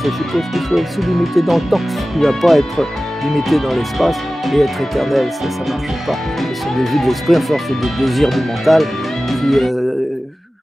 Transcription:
Already playing: lead electric guitar D5, transistor combo organ F#5 B5 C#6
0.02 picked electric bass B1, clean electric guitar B2 F#3 B3 D4 F#4 C#5, ride
0.15 picked electric bass F#2
0.27 clean electric guitar B3 D4 F#4 C#5, lead electric guitar F#5, ride
0.52 clean electric guitar B3 D4 F#4 C#5, snare, ride
0.65 kick
0.76 picked electric bass E2, clean electric guitar B2 F#3 B3 D4 F#4 C#5, ride
0.90 snare
1.01 picked electric bass B1, clean electric guitar B3 D4 F#4 C#5, kick, ride
1.25 clean electric guitar B3 D4 F#4 C#5, ride
1.48 picked electric bass D2, clean electric guitar B2 F#3 B3 D4 F#4 C#5, snare, ride
1.62 kick
1.73 picked electric bass B2, clean electric guitar B3 D4 F#4 C#5, snare, ride
1.97 picked electric bass A1, clean electric guitar A2 A3 C#4 E4 A4, transistor combo organ C#5 E5 A5, lead electric guitar D5, kick, ride
2.11 picked electric bass A1, kick
2.21 clean electric guitar C#4 E4 A4, lead electric guitar C#5, ride
2.47 clean electric guitar A3 C#4 E4 A4, lead electric guitar B4, snare, ride
2.60 kick
2.71 picked electric bass A1, clean electric guitar A2 A3 C#4 E4 A4, ride
2.95 picked electric bass A1, clean electric guitar A3 C#4 E4 A4, lead electric guitar A4, kick, ride
3.21 clean electric guitar C#4 E4 A4, ride
3.33 picked electric bass A1
3.45 clean electric guitar A2 A3 C#4 E4 A4, lead electric guitar G4, snare, ride
3.57 kick
3.69 picked electric bass C#2, clean electric guitar C#4 E4 A4, lead electric guitar F#4, ride
3.94 picked electric bass D2, clean electric guitar D3 D4 F#4 A4, transistor combo organ D5 F#5 D6, kick, ride
4.06 picked electric bass A1, kick
4.18 clean electric guitar D4 F#4 A4, ride
4.42 clean electric guitar D3 D4 F#4 A4, snare, ride
4.55 kick
4.66 picked electric bass F#2, clean electric guitar D3 D4 F#4 A4, snare, ride
4.80 lead electric guitar E4
4.91 picked electric bass D2, clean electric guitar D3 D4 F#4 A4, kick, ride
5.16 clean electric guitar D4 F#4 A4, ride
5.40 picked electric bass F#2, clean electric guitar D3 D4 F#4 A4, snare
5.64 picked electric bass D3, clean electric guitar D4 F#4 A4, snare
5.77 kick
5.87 clean electric guitar E2 B2 E3 G3 B3 G4, picked electric bass E2, kick, crash
6.13 lead electric guitar A4, ride
6.25 picked electric bass E3, kick
6.37 lead electric guitar B4, snare, ride
6.60 picked electric bass E2, clean electric guitar E2 B2 E3 G3 B3 G4, lead electric guitar A4, ride
6.86 ride
6.99 picked electric bass C#2
7.09 lead electric guitar B4, ride
7.23 snare
7.34 picked electric bass E3, snare, ride
7.59 lead electric guitar D5, ride
7.71 picked electric bass G2
7.82 picked electric bass C#2, clean electric guitar E2 B2 E3 G3 B3 G4, lead electric guitar E5, kick, ride
8.07 lead electric guitar G5, ride
8.19 picked electric bass E2, kick
8.31 snare, ride
8.54 clean electric guitar E2 B2 E3 G3 B3 G4, picked electric bass A2, lead electric guitar E5, ride
8.69 snare
8.80 lead electric guitar D5, ride
8.91 picked electric bass G2
9.04 lead electric guitar E5, snare, ride
9.16 picked electric bass B1
9.28 snare, ride
9.52 picked electric bass B1, lead electric guitar F#5, ride

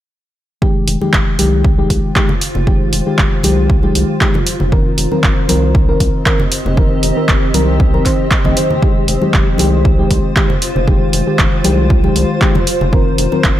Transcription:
0.62 fm electric piano D#3 G#3 G4, ambient pad F4, kick
0.80 ambient pad C5
0.88 analog synth bass F1, open hi-hat
1.01 fm electric piano D#3 G#3 G4, high conga
1.13 analog synth bass F1, kick, clap
1.39 analog synth bass C2, fm electric piano D#3 G#3 G4, open hi-hat, high conga
1.65 kick
1.78 fm electric piano D#3 G#3 G4
1.90 analog synth bass C2, kick, open hi-hat
2.16 fm electric piano D#3 G#3 G4, kick, clap
2.29 low conga
2.41 open hi-hat
2.55 analog synth bass F1, low conga
2.67 fm electric piano D#3 G#3 G4, kick
2.93 analog synth bass F1, open hi-hat
3.06 fm electric piano D#3 G#3 G4
3.18 analog synth bass F1, kick, clap
3.44 analog synth bass C2, fm electric piano D#3 G#3 G4, open hi-hat, high conga
3.70 kick
3.83 fm electric piano D#3 G#3 G4, high conga
3.95 analog synth bass C2, open hi-hat
4.21 fm electric piano D#3 G#3 G4, kick, clap
4.34 high conga, low conga
4.47 open hi-hat
4.60 analog synth bass F1, low conga
4.72 fm electric piano D#3 C4 A#4, ambient pad C4, kick
4.89 ambient pad G4 D#5
4.98 analog synth bass F1, open hi-hat
5.11 fm electric piano D#3 C4 A#4, high conga
5.23 analog synth bass F1, kick, clap
5.49 analog synth bass C2, fm electric piano D#3 C4 A#4, open hi-hat, high conga
5.75 kick
5.88 fm electric piano D#3 C4 A#4
6.00 analog synth bass C2, kick, open hi-hat
6.26 fm electric piano D#3 C4 A#4, kick, clap
6.40 low conga
6.52 open hi-hat
6.66 analog synth bass F1, low conga
6.77 fm electric piano D#3 C4 A#4, kick
7.03 analog synth bass F1, open hi-hat
7.17 fm electric piano D#3 C4 A#4
7.29 analog synth bass F1, kick, clap
7.54 analog synth bass C2, fm electric piano D#3 C4 A#4, open hi-hat, high conga
7.80 kick
7.94 fm electric piano D#3 C4 A#4, high conga
8.05 fm electric piano D#3 C4 C5, kick, clap, open hi-hat
8.31 kick, clap
8.44 analog synth bass A#1, fm electric piano D#3 C4 D#5, high conga, low conga
8.57 fm electric piano D#3 C4 C5, open hi-hat
8.70 low conga
8.82 fm electric piano D#3 G#3 G4, ambient pad F4, kick
9.08 analog synth bass F1, open hi-hat
9.22 fm electric piano D#3 G#3 G4, high conga
9.34 analog synth bass F1, kick, clap
9.58 analog synth bass C2, fm electric piano D#3 G#3 G4, open hi-hat, high conga
9.85 kick
9.99 fm electric piano D#3 G#3 G4
10.11 analog synth bass C2, kick, open hi-hat
10.36 fm electric piano D#3 G#3 G4, kick, clap
10.50 low conga
10.62 open hi-hat
10.76 analog synth bass F1, low conga
10.87 fm electric piano D#3 G#3 G4, kick
11.13 analog synth bass F1, open hi-hat
11.27 fm electric piano D#3 G#3 G4
11.39 analog synth bass F1, kick, clap
11.64 analog synth bass C2, fm electric piano D#3 G#3 G4, open hi-hat, high conga
11.90 kick
12.04 fm electric piano D#3 G#3 G4, high conga
12.16 analog synth bass C2, open hi-hat
12.41 fm electric piano D#3 G#3 G4, kick, clap
12.55 high conga, low conga
12.67 open hi-hat
12.81 analog synth bass F1, low conga
12.92 fm electric piano D#3 C4 A#4, ambient pad C4, kick
13.15 analog synth bass F1, ambient pad G4 D#5, open hi-hat
13.32 fm electric piano D#3 C4 A#4, high conga
13.44 analog synth bass F1, kick, clap

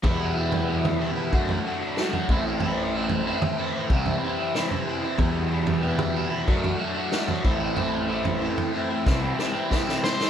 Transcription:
0.03 overdriven electric guitar E2 B2 E3 G3 B3 E4, picked electric bass E2, transistor combo organ E4 G4 B4 E5, kick, floor tom
0.36 overdriven electric guitar E3 G3 B3 E4
0.52 floor tom
0.68 overdriven electric guitar E2 B2 E3 G3 B3 E4
0.85 floor tom, mid tom
0.99 overdriven electric guitar E3 G3 B3 E4
1.16 overdriven electric guitar E3 G3 B3 E4
1.32 picked electric bass F#2, overdriven electric guitar F#3 A3 D4 F#4, transistor combo organ F#4 A4 D5, kick
1.49 overdriven electric guitar A3 D4 F#4, floor tom
1.66 overdriven electric guitar F#3 A3 D4 F#4
1.82 overdriven electric guitar A3 D4 F#4
1.97 overdriven electric guitar F#3 A3 D4 F#4, snare
2.13 overdriven electric guitar A3 D4 F#4, floor tom
2.29 picked electric bass A1, overdriven electric guitar A2 E3 A3 C4 E4, transistor combo organ E4 C5, kick
2.46 overdriven electric guitar A3 C4 E4
2.60 overdriven electric guitar A2 E3 A3, floor tom
2.64 overdriven electric guitar C4 E4
2.95 overdriven electric guitar E3 A3 C4 E4
3.09 floor tom
3.26 overdriven electric guitar A2 E3 A3 C4 E4
3.42 floor tom, mid tom
3.58 overdriven electric guitar E3 A3 C4 E4
3.75 overdriven electric guitar A3 C4 E4
3.90 picked electric bass C2, overdriven electric guitar C3 E3 G3 C4 E4, transistor combo organ G4 C5, kick
4.06 overdriven electric guitar G3 C4 E4, floor tom
4.24 overdriven electric guitar E3 G3 C4 E4
4.40 overdriven electric guitar G3 C4 E4
4.55 overdriven electric guitar C3 E3 G3 C4 E4, snare
4.70 overdriven electric guitar G3 C4 E4, floor tom
4.86 overdriven electric guitar E3 G3 C4 E4
5.02 overdriven electric guitar G3 C4 E4
5.18 overdriven electric guitar E2 B2 E3 G3 B3 E4, picked electric bass E2, transistor combo organ B4, kick, floor tom
5.50 overdriven electric guitar E3 G3 B3 E4
5.67 floor tom
5.82 overdriven electric guitar E2 B2 E3 G3 B3 E4
5.99 floor tom, mid tom
6.14 overdriven electric guitar E3 G3 B3 E4
6.30 overdriven electric guitar E3 G3 B3 E4
6.47 picked electric bass F#2, overdriven electric guitar F#3 A3 D4 F#4, transistor combo organ F#4 A4 D5 E5, kick
6.63 overdriven electric guitar A3 D4 F#4, floor tom
6.80 overdriven electric guitar F#3 A3 D4 F#4
6.95 overdriven electric guitar A3 D4 F#4
7.12 overdriven electric guitar F#3 A3 D4 F#4, snare
7.28 overdriven electric guitar A3 D4 F#4, floor tom
7.44 picked electric bass A1, overdriven electric guitar A2 E3 A3 C4 E4, transistor combo organ E4 C5 E5, kick
7.59 overdriven electric guitar A3 C4 E4
7.75 overdriven electric guitar A2 E3 A3 C4 E4, floor tom
8.08 overdriven electric guitar E3 A3 C4 E4
8.25 floor tom
8.40 overdriven electric guitar A2 E3 A3 C4 E4
8.58 floor tom
8.74 overdriven electric guitar E3 A3 C4 E4
8.89 overdriven electric guitar A3 C4 E4
9.05 picked electric bass C2, overdriven electric guitar C3 E3 G3 C4 E4, transistor combo organ G4 C5, kick, snare
9.22 overdriven electric guitar G3 C4 E4
9.38 overdriven electric guitar E3 G3 C4 E4, snare
9.54 overdriven electric guitar G3 C4 E4
9.70 overdriven electric guitar C3 E3 G3 C4 E4, kick, snare
9.88 overdriven electric guitar G3 C4 E4, snare
10.04 overdriven electric guitar E3 G3 C4 E4, lead electric guitar C5, snare
10.20 overdriven electric guitar G3 C4 E4, snare

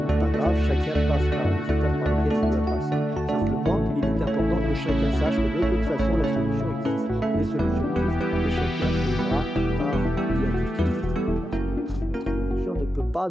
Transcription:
Already playing: analog synth pad D3 A3 F#4, synth arpeggio sound D4
0.09 analog synth bass D2, tine electric piano A3 D4 F#4 A4 D5
0.21 analog synth bass D2, synth arpeggio sound E4
0.34 tine electric piano A3 D4 F#4 A4 D5
0.46 analog synth bass D2, synth arpeggio sound E4
0.58 analog synth bass D2
0.70 analog synth bass D2, synth arpeggio sound F#4
0.95 analog synth bass D2, tine electric piano A3 D4 F#4 A4 D5, synth arpeggio sound D4
1.07 analog synth bass D2
1.20 analog synth bass D2, synth arpeggio sound F#4
1.32 tine electric piano A3 D4 F#4 A4 D5
1.44 analog synth bass F#2, synth arpeggio sound E4
1.69 analog synth bass D2, tine electric piano A3 D4 F#4 A4 D5, synth arpeggio sound E4
1.81 analog synth bass D2
1.93 synth arpeggio sound D4
2.06 analog synth bass D2, tine electric piano A3 D4 F#4 A4 D5
2.18 analog synth bass D2, synth arpeggio sound E4
2.30 tine electric piano A3 D4 F#4 A4 D5
2.43 analog synth bass D2, synth arpeggio sound E4, tine electric piano E5
2.55 analog synth bass D2
2.67 analog synth bass D2, synth arpeggio sound F#4, tine electric piano F#5
2.92 analog synth bass D3, tine electric piano A3 D4 F#4 A4 D5, synth arpeggio sound D4
3.16 analog synth bass D2, synth arpeggio sound F#4, tine electric piano A5
3.29 tine electric piano A3 D4 F#4 A4 D5
3.41 analog synth bass G1, synth arpeggio sound E4
3.66 analog synth bass A1, analog synth pad C#3 E4, tine electric piano A3 C#4 E4 A4 C#5, synth arpeggio sound E4
3.78 analog synth bass A1
3.90 synth arpeggio sound D4
4.02 analog synth bass A1, tine electric piano A3 C#4 E4 A4 C#5
4.15 analog synth bass A1, synth arpeggio sound E4
4.27 tine electric piano A3 C#4 E4 A4 C#5
4.39 analog synth bass A1, synth arpeggio sound E4
4.52 analog synth bass A1
4.64 analog synth bass A1, synth arpeggio sound E4
4.88 analog synth bass A1, tine electric piano A3 C#4 E4 A4 C#5, synth arpeggio sound C#4
5.01 analog synth bass A1
5.13 analog synth bass C#2, synth arpeggio sound F#4
5.26 tine electric piano A3 C#4 E4 A4 C#5
5.38 analog synth bass A1, synth arpeggio sound E4
5.62 analog synth bass A1, tine electric piano A3 C#4 E4 A4 C#5, synth arpeggio sound E4
5.75 analog synth bass A1
5.87 synth arpeggio sound D4
5.99 analog synth bass A1, tine electric piano A3 C#4 E4 A4 C#5
6.11 analog synth bass A1, synth arpeggio sound E4
6.24 tine electric piano A3 C#4 E4 A4 C#5
6.36 analog synth bass A1, synth arpeggio sound E4
6.48 analog synth bass A1
6.60 analog synth bass A1, synth arpeggio sound E4
6.85 analog synth bass A2, tine electric piano A3 C#4 E4 A4 B4, synth arpeggio sound C#4
7.09 analog synth bass A1, synth arpeggio sound F#4
7.22 tine electric piano A3 C#4 E4 A4 E5
7.34 analog synth bass F#1, synth arpeggio sound E4
7.59 analog synth bass E1, analog synth pad E3 B3 G4, tine electric piano G3 B3 E4 G4 B4, synth arpeggio sound E4
7.71 analog synth bass E1
7.83 synth arpeggio sound D4
7.96 analog synth bass E1, tine electric piano G3 B3 E4 G4 B4
8.08 analog synth bass E1, synth arpeggio sound E4
8.20 tine electric piano G3 B3 E4 G4 B4
8.33 analog synth bass E1, synth arpeggio sound E4
8.45 analog synth bass E1
8.57 analog synth bass E1, synth arpeggio sound F#4
8.82 analog synth bass E1, tine electric piano G3 B3 E4 G4 B4, synth arpeggio sound E4
8.94 analog synth bass E1
9.06 analog synth bass G1, synth arpeggio sound F#4
9.19 tine electric piano G3 B3 E4 G4 B4
9.31 analog synth bass E1, synth arpeggio sound E4
9.56 analog synth bass E1, tine electric piano G3 B3 E4 G4 B4, analog synth pad A3, synth arpeggio sound E4
9.68 analog synth bass E1
9.80 synth arpeggio sound D4
9.92 analog synth bass E1, tine electric piano G3 B3 E4 G4 B4
10.05 analog synth bass E1, synth arpeggio sound E4
10.17 tine electric piano G3 B3 E4 G4 A4
10.29 analog synth bass E1, synth arpeggio sound E4
10.42 analog synth bass E1
10.54 analog synth bass E1, synth arpeggio sound F#4
10.79 analog synth bass E2, tine electric piano G3 B3 E4 G4 B4, synth arpeggio sound E4
11.03 analog synth bass E1, synth arpeggio sound F#4
11.16 tine electric piano G3 B3 E4 G4 A4
11.28 analog synth bass E1, synth arpeggio sound E4
11.52 analog synth bass F#1, tine electric piano A#3 C#4 F#4 A#4, synth arpeggio sound E4
11.65 analog synth bass F#1
11.77 synth arpeggio sound D4
11.89 analog synth bass F#1
12.02 analog synth bass F#1, synth arpeggio sound E4
12.14 tine electric piano A#3 C#4 F#4 A#4
12.26 analog synth bass F#1, tine electric piano A#3 C#4 F#4 A#4, synth arpeggio sound E4
12.39 analog synth bass F#1
12.51 analog synth bass F#1, synth arpeggio sound F#4
12.75 analog synth bass F#1, synth arpeggio sound C#4
12.88 analog synth bass F#1
13.00 analog synth bass A#1, synth arpeggio sound F#4

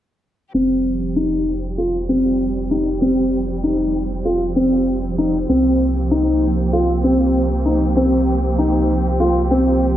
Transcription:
0.53 sub bass F1, string section F3 G3 C4 G4, felt piano C4
1.16 felt piano D#4
1.78 felt piano F4
2.09 felt piano C4
2.71 felt piano D#4
3.02 felt piano C4
3.63 felt piano D#4
4.25 felt piano F4
4.56 felt piano C4
5.18 felt piano D#4
5.48 sub bass C2, string section A#3 G4, felt piano C4
6.11 felt piano D#4
6.73 felt piano F4
7.04 felt piano C4
7.65 felt piano D#4
7.96 felt piano C4
8.58 felt piano D#4
9.20 felt piano F4
9.51 felt piano C4

